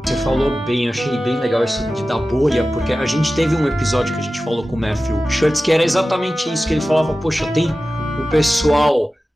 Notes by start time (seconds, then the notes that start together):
0.04 F1 E4
0.36 D4
0.94 D3 A3 B3 C4 F4
1.59 A3
1.76 A1
1.85 D3 G3 A3 C4 E4
2.18 C2
2.48 D2 E4
2.79 D2 D4
3.08 D3 A3 C4 F4
3.42 F4
3.71 G1
3.99 D3 G3 B3 E4
4.08 F4
4.62 B1
4.89 C2 D#4
4.95 E4
5.22 C3 G3 B3 D4 E4
5.82 C3 G3 A#3 B3 E4
5.86 B3
6.48 A3
6.65 D2
6.75 C3 G3 B3 E4
7.07 G1
7.38 A#1 E4
7.65 A#1 C#4
7.71 D4
7.98 D3 G#3 A#3 F4
8.32 A#3
8.60 D2